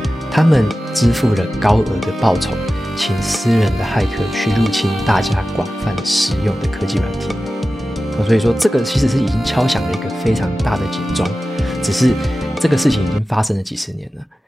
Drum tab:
HH |xxxxxxxxxxxxxxxx|xxxxxxxxxxxxxxxx|xxxxxxxxxxxxxxxx|xxxxxxxxxxxxxxxx|
SD |----r-------r---|----r-------r---|----r-------r---|----r-------r---|
BD |o-----o---o-----|o-----o-o-------|o-----o-o-o---o-|------o-o-------|

HH |xxxxxxxxxxxxxxxx|
SD |----r-------r---|
BD |o-----o---o-----|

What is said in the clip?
他们支付了高额的报酬，请私人的骇客去入侵大家广泛使用的科技软体。啊，所以说这个其实是已经敲响了一个非常大的警钟。只是这个事情已经发生了几十年了，